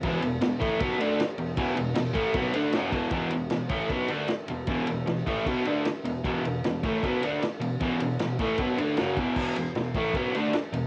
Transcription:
0.03 E2 B2 E3, kick, ride
0.21 E2 B2, ride
0.41 E2 B2, snare, ride
0.60 A2 E3 A3, kick, ride
0.79 B2 F#3 B3, kick, ride
0.99 D3 A3 D4, ride
1.20 snare, ride
1.38 E2 B2, ride
1.57 E2 B2 E3, kick, ride
1.76 E2 B2, ride
1.95 E2 B2, snare, ride
2.13 A2 E3 A3, kick, ride
2.34 B2 F#3 B3, kick, ride
2.54 D3 A3 D4, ride
2.73 F#2 C#3 F#3, snare, ride
2.91 E2 B2 E3, kick, ride
3.11 E2 B2 E3, kick, ride
3.31 E2 B2, ride
3.50 E2 B2, snare, ride
3.69 A2 E3 A3, kick, ride
3.89 B2 F#3 B3, kick, ride
4.08 D3 A3 D4, ride
4.28 snare, ride
4.48 E2 B2, ride
4.67 E2 B2 E3, kick, ride
4.87 E2 B2, ride
5.06 E2 B2, snare, ride
5.26 A2 E3 A3, kick, ride
5.46 B2 F#3 B3, kick, ride
5.65 D3 A3 D4, ride
5.85 snare, ride
6.05 E2 B2, ride
6.24 E2 B2 E3, kick, ride
6.45 E2 B2, ride
6.64 E2 B2, snare, ride
6.83 A2 E3 A3, kick, ride
7.03 B2 F#3 B3, kick, ride
7.23 D3 A3 D4, ride
7.42 snare, ride
7.60 E2 B2, ride
7.80 E2 B2 E3, kick, ride
8.00 E2 B2, ride
8.19 E2 B2, snare, ride
8.39 A2 E3 A3, kick, ride
8.58 B2 F#3 B3, kick, ride
8.78 D3 A3 D4, ride
8.97 F#2 C#3 F#3, snare, ride
9.17 E2 B2 E3, kick, ride
9.36 E2 B2 E3, kick, crash
9.56 E2 B2, ride
9.75 E2 B2, snare, ride
9.94 A2 E3 A3, kick, ride
10.14 B2 F#3 B3, kick, ride
10.33 D3 A3 D4, ride
10.53 snare, ride
10.73 E2 B2, ride

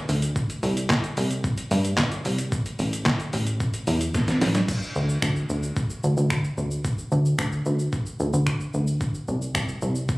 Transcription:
0.09 D2, open hi-hat, shaker
0.22 closed hi-hat, shaker
0.36 kick, shaker
0.50 closed hi-hat, shaker
0.63 C2, open hi-hat, shaker
0.77 closed hi-hat, shaker
0.90 kick, snare, clap, shaker
1.04 closed hi-hat, shaker
1.17 C2, open hi-hat, shaker
1.31 closed hi-hat, shaker
1.44 kick, shaker
1.58 closed hi-hat, shaker
1.71 G2, open hi-hat, shaker
1.85 closed hi-hat, shaker
1.97 kick, snare, clap, shaker
2.12 closed hi-hat, shaker
2.25 C2, open hi-hat, shaker
2.38 closed hi-hat, shaker
2.52 kick, shaker
2.66 closed hi-hat, shaker
2.79 A1, open hi-hat, shaker
2.93 closed hi-hat, shaker
3.06 kick, snare, clap, shaker
3.20 closed hi-hat, shaker
3.33 A1, open hi-hat, shaker
3.47 closed hi-hat, shaker
3.60 kick, shaker
3.74 closed hi-hat, shaker
3.87 E2, open hi-hat, shaker
4.01 closed hi-hat, shaker
4.14 kick, snare, shaker
4.28 snare, closed hi-hat, shaker
4.41 A1, snare, open hi-hat, shaker
4.55 snare, closed hi-hat, shaker
4.68 kick, crash, shaker
4.82 shaker
4.95 D2, shaker
5.09 shaker
5.22 D2, finger snap, kick, shaker
5.36 shaker
5.49 D2, shaker
5.63 shaker
5.76 kick, shaker
5.90 shaker
6.03 D2, shaker
6.17 D2, shaker
6.30 finger snap, kick, shaker
6.44 shaker
6.57 D2, shaker
6.71 shaker
6.85 kick, shaker
6.98 shaker
7.12 D2, shaker
7.25 shaker
7.39 D2, finger snap, kick, shaker
7.52 shaker
7.65 D2, shaker
7.79 shaker
7.93 kick, shaker
8.06 shaker
8.20 D2, shaker
8.33 D2, shaker
8.47 finger snap, kick, shaker
8.60 shaker
8.74 D2, shaker
8.87 shaker
9.01 kick, shaker
9.14 shaker
9.28 C2, shaker
9.42 shaker
9.55 C2, finger snap, kick, shaker
9.68 shaker
9.82 C2, shaker
9.95 shaker
10.09 kick, shaker

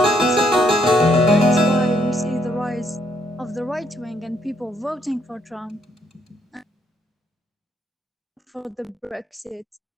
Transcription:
0.04 E4 G#4
0.20 B3 E4
0.37 E4 G#4
0.52 D#4 F#4
0.69 E4 G#4
0.83 B2 F#4 A4
1.00 E2
1.14 B2
1.28 G#3
1.41 B3
1.57 E4

